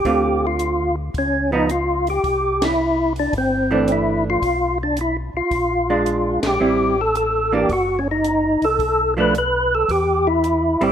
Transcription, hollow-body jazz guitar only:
0, 0, Header, 1, 2, 480
1, 0, Start_track
1, 0, Tempo, 546448
1, 45, Time_signature, 4, 2, 24, 8
1, 9591, End_track
2, 0, Start_track
2, 0, Title_t, "Hollow-body jazz guitar"
2, 0, Program_c, 0, 26
2, 45, Note_on_c, 0, 50, 52
2, 48, Note_on_c, 0, 57, 44
2, 54, Note_on_c, 0, 60, 54
2, 56, Note_on_c, 0, 65, 49
2, 787, Note_off_c, 0, 50, 0
2, 789, Note_off_c, 0, 57, 0
2, 792, Note_off_c, 0, 60, 0
2, 792, Note_off_c, 0, 65, 0
2, 1337, Note_on_c, 0, 53, 69
2, 1341, Note_on_c, 0, 59, 70
2, 1350, Note_on_c, 0, 63, 71
2, 1472, Note_off_c, 0, 53, 0
2, 1474, Note_off_c, 0, 59, 0
2, 1478, Note_off_c, 0, 63, 0
2, 3256, Note_on_c, 0, 52, 61
2, 3264, Note_on_c, 0, 57, 62
2, 3267, Note_on_c, 0, 62, 68
2, 3855, Note_off_c, 0, 52, 0
2, 3859, Note_off_c, 0, 57, 0
2, 3860, Note_off_c, 0, 62, 0
2, 5182, Note_on_c, 0, 56, 60
2, 5183, Note_on_c, 0, 62, 64
2, 5778, Note_off_c, 0, 56, 0
2, 5778, Note_off_c, 0, 62, 0
2, 5799, Note_on_c, 0, 55, 53
2, 5804, Note_on_c, 0, 60, 55
2, 5810, Note_on_c, 0, 64, 56
2, 6095, Note_off_c, 0, 55, 0
2, 6098, Note_off_c, 0, 60, 0
2, 6100, Note_off_c, 0, 64, 0
2, 6607, Note_on_c, 0, 52, 57
2, 6612, Note_on_c, 0, 58, 58
2, 6617, Note_on_c, 0, 62, 66
2, 6746, Note_off_c, 0, 52, 0
2, 6748, Note_off_c, 0, 58, 0
2, 6750, Note_off_c, 0, 62, 0
2, 8053, Note_on_c, 0, 53, 67
2, 8061, Note_on_c, 0, 57, 74
2, 8064, Note_on_c, 0, 62, 67
2, 8189, Note_off_c, 0, 53, 0
2, 8193, Note_off_c, 0, 57, 0
2, 8195, Note_off_c, 0, 62, 0
2, 9494, Note_on_c, 0, 55, 64
2, 9497, Note_on_c, 0, 60, 66
2, 9501, Note_on_c, 0, 64, 60
2, 9591, Note_off_c, 0, 55, 0
2, 9591, Note_off_c, 0, 60, 0
2, 9591, Note_off_c, 0, 64, 0
2, 9591, End_track
0, 0, End_of_file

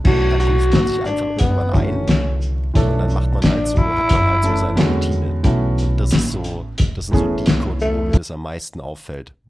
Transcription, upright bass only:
0, 0, Header, 1, 2, 480
1, 0, Start_track
1, 0, Tempo, 674157
1, 36, Time_signature, 4, 2, 24, 8
1, 5819, End_track
2, 0, Start_track
2, 0, Title_t, "Upright bass"
2, 0, Program_c, 0, 32
2, 37, Note_on_c, 0, 35, 96
2, 492, Note_off_c, 0, 35, 0
2, 517, Note_on_c, 0, 32, 83
2, 973, Note_off_c, 0, 32, 0
2, 1001, Note_on_c, 0, 30, 92
2, 1455, Note_off_c, 0, 30, 0
2, 1477, Note_on_c, 0, 36, 83
2, 1933, Note_off_c, 0, 36, 0
2, 1961, Note_on_c, 0, 35, 98
2, 2415, Note_off_c, 0, 35, 0
2, 2435, Note_on_c, 0, 33, 84
2, 2891, Note_off_c, 0, 33, 0
2, 2925, Note_on_c, 0, 30, 91
2, 3377, Note_off_c, 0, 30, 0
2, 3397, Note_on_c, 0, 40, 108
2, 3852, Note_off_c, 0, 40, 0
2, 3879, Note_on_c, 0, 35, 102
2, 4333, Note_off_c, 0, 35, 0
2, 4354, Note_on_c, 0, 33, 89
2, 4839, Note_off_c, 0, 33, 0
2, 4839, Note_on_c, 0, 28, 93
2, 5318, Note_off_c, 0, 28, 0
2, 5318, Note_on_c, 0, 36, 96
2, 5773, Note_off_c, 0, 36, 0
2, 5795, Note_on_c, 0, 35, 96
2, 5819, Note_off_c, 0, 35, 0
2, 5819, End_track
0, 0, End_of_file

